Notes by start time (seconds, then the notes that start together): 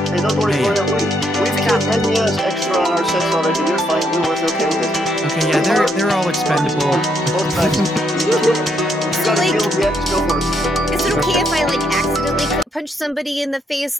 Already playing: G2 D3 G3 B3 D4 G4 B4
0.06 closed hi-hat, shaker
0.18 D4 G4 B4, closed hi-hat, shaker
0.30 closed hi-hat, shaker
0.41 closed hi-hat, shaker
0.52 G2 D3 G3 B3 D4 G4 B4 F#5, closed hi-hat, shaker
0.64 closed hi-hat, shaker
0.76 closed hi-hat, shaker
0.88 D4 G4 A4, closed hi-hat, shaker
0.99 closed hi-hat, shaker
1.11 closed hi-hat, shaker
1.22 G2 D3 G3 B3 D4, closed hi-hat, shaker
1.33 G2 D3 G3 B3 D4 G4 D5, closed hi-hat, shaker
1.46 closed hi-hat, shaker
1.57 closed hi-hat, shaker
1.69 D4 G4 B4, closed hi-hat, shaker
1.81 closed hi-hat, shaker
1.92 closed hi-hat, shaker
2.04 D4 G4 B4, closed hi-hat, shaker
2.16 closed hi-hat, shaker
2.27 closed hi-hat, shaker
2.38 E3 G3 C4 E4 G4 C5 G5, closed hi-hat, shaker
2.50 closed hi-hat, shaker
2.62 closed hi-hat, shaker
2.74 E4 G4 A4, closed hi-hat, shaker
2.85 B5, closed hi-hat, shaker
2.97 closed hi-hat, shaker
3.08 E3 G3 C4 E4, closed hi-hat, shaker
3.19 E3 G3 C4 E4 G4 D5, closed hi-hat, shaker
3.32 B5, closed hi-hat, shaker
3.43 closed hi-hat, shaker
3.55 E4 G4 C5, closed hi-hat, shaker
3.67 closed hi-hat, shaker
3.78 A5, closed hi-hat, shaker
3.90 E4 G4 C5, closed hi-hat, shaker
4.02 closed hi-hat, shaker
4.13 closed hi-hat, shaker
4.24 E3 G3 C4 E4 G4 C5 G5, closed hi-hat, shaker
4.36 closed hi-hat, shaker
4.48 closed hi-hat, shaker
4.60 E4 G4 A4, closed hi-hat, shaker
4.71 closed hi-hat, shaker
4.83 closed hi-hat, shaker
4.94 E3 G3 C4 E4, closed hi-hat, shaker
5.05 E3 G3 C4 E4 G4 D5, closed hi-hat, shaker
5.18 closed hi-hat, shaker
5.29 closed hi-hat, shaker
5.41 E4 G4 C5, closed hi-hat, shaker
5.53 closed hi-hat, shaker
5.64 closed hi-hat, shaker
5.76 E4 G4 C5, closed hi-hat, shaker
5.88 closed hi-hat, shaker
5.99 closed hi-hat, shaker
6.10 D#3 F#3 B3 D#4 F#4 B4 F#5, closed hi-hat, shaker
6.23 closed hi-hat, shaker
6.34 closed hi-hat, shaker
6.46 D#4 F#4 A4, closed hi-hat, shaker
6.57 A5, closed hi-hat, shaker
6.69 closed hi-hat, shaker
6.80 D#3 F#3 B3 D#4 B5, closed hi-hat, shaker
6.91 D#3 F#3 B3 D#4 F#4 D#5, closed hi-hat, shaker
7.04 closed hi-hat, shaker
7.16 closed hi-hat, shaker
7.27 D#4 F#4 B4, closed hi-hat, shaker
7.39 closed hi-hat, shaker
7.50 closed hi-hat, shaker
7.62 D#4 F#4 B4, closed hi-hat, shaker
7.74 closed hi-hat, shaker
7.85 closed hi-hat, shaker
7.96 D#3 F#3 B3 D#4 F#4 B4, closed hi-hat, shaker
8.09 closed hi-hat, shaker
8.20 closed hi-hat, shaker
8.32 D#4 F#4 A4, closed hi-hat, shaker
8.43 closed hi-hat, shaker
8.55 closed hi-hat, shaker
8.66 D#3 F#3 B3 D#4, closed hi-hat, shaker
8.78 D#3 F#3 B3 D#4 F#4 D#5, closed hi-hat, shaker
8.90 closed hi-hat, swell, shaker
9.02 closed hi-hat, shaker
9.12 D#3 F#3 B3 D#4, closed hi-hat, shaker
9.25 closed hi-hat, shaker
9.36 closed hi-hat, shaker
9.48 D#4 F#4 B4, closed hi-hat, shaker
9.60 closed hi-hat, shaker
9.71 closed hi-hat, shaker
9.82 E1 E3 G3 B3 D4 E4 G4 B4 D5 E5 B5, closed hi-hat
9.95 closed hi-hat
10.06 open hi-hat
10.18 E1 D4 E4 G4 B4 D5, closed hi-hat
10.29 D6, closed hi-hat
10.41 open hi-hat
10.52 E3 G3 B3 D4, open hi-hat
10.63 E1 E3 G3 B3 D4 E4 G4 B4 F#5, closed hi-hat
10.76 D6, closed hi-hat
10.88 closed hi-hat
10.99 E1 D4 E4 G4 B4 E5, open hi-hat
11.11 closed hi-hat
11.22 B5, closed hi-hat
11.34 E1 D4 E4 G4 B4 E5, closed hi-hat
11.46 open hi-hat
11.57 closed hi-hat
11.68 E1 E3 G3 B3 D4 E4 G4 B4 E5 D6, closed hi-hat
11.81 closed hi-hat
11.92 open hi-hat
12.04 E1 D4 E4 G4 B4 D5, closed hi-hat
12.16 E6, closed hi-hat
12.27 closed hi-hat
12.38 E3 G3 B3 D4, open hi-hat
12.49 E1 E3 G3 B3 D4 E4 G4 B4 F#5, closed hi-hat